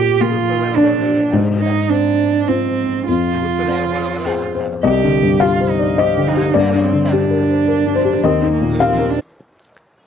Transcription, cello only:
0, 0, Header, 1, 2, 480
1, 0, Start_track
1, 0, Tempo, 562852
1, 1138, Time_signature, 3, 2, 24, 8
1, 2107, Tempo, 586510
1, 4507, Tempo, 564440
1, 7746, End_track
2, 0, Start_track
2, 0, Title_t, "Cello"
2, 0, Program_c, 0, 42
2, 0, Note_on_c, 0, 67, 81
2, 177, Note_on_c, 0, 65, 81
2, 190, Note_off_c, 0, 67, 0
2, 650, Note_on_c, 0, 62, 68
2, 663, Note_off_c, 0, 65, 0
2, 1133, Note_off_c, 0, 62, 0
2, 1374, Note_on_c, 0, 63, 64
2, 1616, Note_on_c, 0, 62, 67
2, 1629, Note_off_c, 0, 63, 0
2, 2114, Note_on_c, 0, 60, 63
2, 2127, Note_off_c, 0, 62, 0
2, 2596, Note_off_c, 0, 60, 0
2, 2601, Note_on_c, 0, 65, 70
2, 3777, Note_off_c, 0, 65, 0
2, 4047, Note_on_c, 0, 67, 76
2, 4511, Note_on_c, 0, 65, 63
2, 4524, Note_off_c, 0, 67, 0
2, 4760, Note_on_c, 0, 63, 58
2, 4773, Note_off_c, 0, 65, 0
2, 5008, Note_on_c, 0, 67, 59
2, 5021, Note_off_c, 0, 63, 0
2, 5251, Note_on_c, 0, 63, 60
2, 5263, Note_off_c, 0, 67, 0
2, 5489, Note_on_c, 0, 58, 62
2, 5502, Note_off_c, 0, 63, 0
2, 5729, Note_on_c, 0, 60, 52
2, 5742, Note_off_c, 0, 58, 0
2, 5966, Note_on_c, 0, 62, 67
2, 5979, Note_off_c, 0, 60, 0
2, 6926, Note_on_c, 0, 60, 62
2, 6938, Note_off_c, 0, 62, 0
2, 7158, Note_off_c, 0, 60, 0
2, 7163, Note_on_c, 0, 58, 51
2, 7407, Note_on_c, 0, 60, 60
2, 7420, Note_off_c, 0, 58, 0
2, 7652, Note_on_c, 0, 62, 59
2, 7665, Note_off_c, 0, 60, 0
2, 7746, Note_off_c, 0, 62, 0
2, 7746, End_track
0, 0, End_of_file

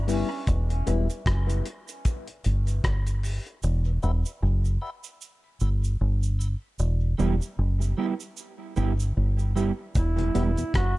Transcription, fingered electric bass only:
0, 0, Header, 1, 2, 480
1, 0, Start_track
1, 0, Tempo, 789474
1, 288, Time_signature, 4, 2, 24, 8
1, 6676, End_track
2, 0, Start_track
2, 0, Title_t, "Fingered electric bass"
2, 0, Program_c, 0, 33
2, 0, Note_on_c, 0, 31, 90
2, 134, Note_off_c, 0, 31, 0
2, 290, Note_on_c, 0, 28, 97
2, 496, Note_off_c, 0, 28, 0
2, 531, Note_on_c, 0, 28, 96
2, 649, Note_off_c, 0, 28, 0
2, 769, Note_on_c, 0, 30, 90
2, 975, Note_off_c, 0, 30, 0
2, 1494, Note_on_c, 0, 31, 74
2, 1698, Note_off_c, 0, 31, 0
2, 1728, Note_on_c, 0, 31, 82
2, 2055, Note_off_c, 0, 31, 0
2, 2212, Note_on_c, 0, 28, 99
2, 2417, Note_off_c, 0, 28, 0
2, 2453, Note_on_c, 0, 28, 102
2, 2571, Note_off_c, 0, 28, 0
2, 2691, Note_on_c, 0, 30, 94
2, 2897, Note_off_c, 0, 30, 0
2, 3412, Note_on_c, 0, 31, 75
2, 3618, Note_off_c, 0, 31, 0
2, 3654, Note_on_c, 0, 31, 85
2, 3978, Note_off_c, 0, 31, 0
2, 4133, Note_on_c, 0, 28, 91
2, 4338, Note_off_c, 0, 28, 0
2, 4374, Note_on_c, 0, 28, 99
2, 4492, Note_off_c, 0, 28, 0
2, 4613, Note_on_c, 0, 30, 92
2, 4818, Note_off_c, 0, 30, 0
2, 5336, Note_on_c, 0, 31, 77
2, 5540, Note_off_c, 0, 31, 0
2, 5575, Note_on_c, 0, 31, 85
2, 5900, Note_off_c, 0, 31, 0
2, 6054, Note_on_c, 0, 28, 93
2, 6259, Note_off_c, 0, 28, 0
2, 6296, Note_on_c, 0, 28, 96
2, 6413, Note_off_c, 0, 28, 0
2, 6532, Note_on_c, 0, 30, 85
2, 6676, Note_off_c, 0, 30, 0
2, 6676, End_track
0, 0, End_of_file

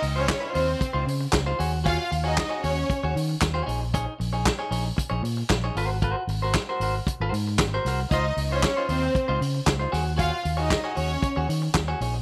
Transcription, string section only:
0, 0, Header, 1, 2, 480
1, 0, Start_track
1, 0, Tempo, 520833
1, 1708, Time_signature, 4, 2, 24, 8
1, 11254, End_track
2, 0, Start_track
2, 0, Title_t, "String section"
2, 0, Program_c, 0, 48
2, 154, Note_on_c, 0, 61, 83
2, 156, Note_on_c, 0, 73, 96
2, 485, Note_off_c, 0, 61, 0
2, 486, Note_off_c, 0, 73, 0
2, 499, Note_on_c, 0, 72, 97
2, 505, Note_on_c, 0, 60, 91
2, 954, Note_off_c, 0, 72, 0
2, 957, Note_off_c, 0, 60, 0
2, 1708, Note_on_c, 0, 65, 96
2, 1708, Note_on_c, 0, 77, 109
2, 1900, Note_off_c, 0, 65, 0
2, 1900, Note_off_c, 0, 77, 0
2, 2072, Note_on_c, 0, 63, 83
2, 2079, Note_on_c, 0, 75, 92
2, 2406, Note_off_c, 0, 63, 0
2, 2410, Note_off_c, 0, 75, 0
2, 2415, Note_on_c, 0, 61, 91
2, 2415, Note_on_c, 0, 73, 99
2, 2873, Note_off_c, 0, 61, 0
2, 2874, Note_off_c, 0, 73, 0
2, 7469, Note_on_c, 0, 63, 85
2, 7473, Note_on_c, 0, 75, 98
2, 7662, Note_off_c, 0, 63, 0
2, 7664, Note_off_c, 0, 75, 0
2, 7841, Note_on_c, 0, 61, 85
2, 7842, Note_on_c, 0, 73, 91
2, 8171, Note_off_c, 0, 61, 0
2, 8172, Note_off_c, 0, 73, 0
2, 8193, Note_on_c, 0, 60, 87
2, 8194, Note_on_c, 0, 72, 100
2, 8642, Note_off_c, 0, 60, 0
2, 8643, Note_off_c, 0, 72, 0
2, 9388, Note_on_c, 0, 77, 107
2, 9396, Note_on_c, 0, 65, 99
2, 9580, Note_off_c, 0, 77, 0
2, 9584, Note_off_c, 0, 65, 0
2, 9751, Note_on_c, 0, 63, 77
2, 9754, Note_on_c, 0, 75, 87
2, 10084, Note_off_c, 0, 63, 0
2, 10085, Note_off_c, 0, 75, 0
2, 10101, Note_on_c, 0, 73, 95
2, 10104, Note_on_c, 0, 61, 78
2, 10554, Note_off_c, 0, 73, 0
2, 10555, Note_off_c, 0, 61, 0
2, 11254, End_track
0, 0, End_of_file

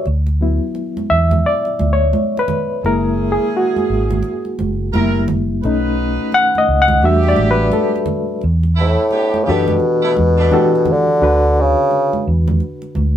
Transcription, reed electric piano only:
0, 0, Header, 1, 2, 480
1, 0, Start_track
1, 0, Tempo, 697674
1, 32, Time_signature, 4, 2, 24, 8
1, 9060, End_track
2, 0, Start_track
2, 0, Title_t, "Reed electric piano"
2, 0, Program_c, 0, 4
2, 0, Control_c, 0, 64, 127
2, 42, Control_c, 0, 64, 0
2, 159, Control_c, 0, 64, 127
2, 282, Note_on_c, 0, 54, 49
2, 289, Note_on_c, 0, 59, 46
2, 292, Note_on_c, 0, 64, 62
2, 618, Note_off_c, 0, 54, 0
2, 622, Note_off_c, 0, 59, 0
2, 623, Note_off_c, 0, 64, 0
2, 757, Note_on_c, 0, 76, 103
2, 1001, Note_off_c, 0, 76, 0
2, 1006, Note_on_c, 0, 74, 89
2, 1328, Note_off_c, 0, 74, 0
2, 1328, Note_on_c, 0, 73, 87
2, 1618, Note_off_c, 0, 73, 0
2, 1645, Note_on_c, 0, 71, 78
2, 1937, Note_off_c, 0, 71, 0
2, 1962, Control_c, 0, 64, 0
2, 1962, Note_on_c, 0, 56, 51
2, 1965, Note_on_c, 0, 58, 51
2, 1967, Note_on_c, 0, 70, 96
2, 1969, Note_on_c, 0, 64, 58
2, 2081, Control_c, 0, 64, 127
2, 2284, Note_on_c, 0, 68, 80
2, 2289, Note_off_c, 0, 70, 0
2, 2298, Note_off_c, 0, 56, 0
2, 2300, Note_off_c, 0, 58, 0
2, 2302, Note_off_c, 0, 64, 0
2, 2443, Note_off_c, 0, 68, 0
2, 2454, Note_on_c, 0, 66, 71
2, 2667, Note_off_c, 0, 66, 0
2, 3397, Note_on_c, 0, 55, 49
2, 3401, Control_c, 0, 64, 0
2, 3401, Note_on_c, 0, 58, 47
2, 3406, Note_on_c, 0, 64, 53
2, 3510, Control_c, 0, 64, 127
2, 3736, Note_off_c, 0, 55, 0
2, 3738, Note_off_c, 0, 58, 0
2, 3740, Note_off_c, 0, 64, 0
2, 3881, Control_c, 0, 64, 0
2, 3882, Note_on_c, 0, 57, 57
2, 3886, Note_on_c, 0, 61, 51
2, 3891, Note_on_c, 0, 63, 65
2, 4003, Control_c, 0, 64, 127
2, 4364, Note_on_c, 0, 78, 112
2, 4523, Note_off_c, 0, 78, 0
2, 4528, Note_on_c, 0, 75, 93
2, 4570, Note_off_c, 0, 57, 0
2, 4571, Note_off_c, 0, 61, 0
2, 4574, Note_off_c, 0, 63, 0
2, 4685, Note_off_c, 0, 75, 0
2, 4690, Note_on_c, 0, 78, 89
2, 4839, Note_on_c, 0, 55, 53
2, 4841, Control_c, 0, 64, 0
2, 4843, Note_on_c, 0, 57, 49
2, 4845, Note_on_c, 0, 62, 50
2, 4845, Note_on_c, 0, 66, 66
2, 4846, Note_off_c, 0, 78, 0
2, 4853, Note_on_c, 0, 76, 90
2, 4979, Control_c, 0, 64, 127
2, 5007, Note_off_c, 0, 76, 0
2, 5012, Note_on_c, 0, 74, 81
2, 5152, Note_off_c, 0, 74, 0
2, 5165, Note_on_c, 0, 71, 83
2, 5177, Note_off_c, 0, 55, 0
2, 5179, Note_off_c, 0, 57, 0
2, 5180, Note_off_c, 0, 62, 0
2, 5180, Note_off_c, 0, 66, 0
2, 5234, Note_off_c, 0, 71, 0
2, 5319, Note_on_c, 0, 69, 67
2, 5539, Note_off_c, 0, 69, 0
2, 5802, Control_c, 0, 64, 0
2, 5912, Control_c, 0, 64, 127
2, 6517, Note_on_c, 0, 52, 62
2, 6523, Note_on_c, 0, 62, 58
2, 6528, Note_on_c, 0, 66, 60
2, 6530, Note_on_c, 0, 67, 56
2, 6533, Note_on_c, 0, 69, 75
2, 6873, Note_off_c, 0, 52, 0
2, 6876, Note_off_c, 0, 62, 0
2, 6879, Note_off_c, 0, 66, 0
2, 6880, Note_off_c, 0, 67, 0
2, 6881, Note_off_c, 0, 69, 0
2, 7235, Note_on_c, 0, 52, 76
2, 7237, Note_on_c, 0, 62, 69
2, 7242, Note_on_c, 0, 66, 76
2, 7249, Note_on_c, 0, 67, 70
2, 7249, Note_on_c, 0, 69, 85
2, 7419, Note_off_c, 0, 52, 0
2, 7420, Note_off_c, 0, 62, 0
2, 7422, Note_off_c, 0, 66, 0
2, 7425, Note_off_c, 0, 69, 0
2, 7426, Note_off_c, 0, 67, 0
2, 7714, Note_on_c, 0, 50, 64
2, 7717, Note_on_c, 0, 62, 56
2, 7721, Control_c, 0, 64, 0
2, 7723, Note_on_c, 0, 66, 57
2, 7729, Note_on_c, 0, 71, 74
2, 7824, Control_c, 0, 64, 127
2, 7898, Note_off_c, 0, 50, 0
2, 7900, Note_off_c, 0, 62, 0
2, 7903, Note_off_c, 0, 66, 0
2, 7906, Note_off_c, 0, 71, 0
2, 9060, End_track
0, 0, End_of_file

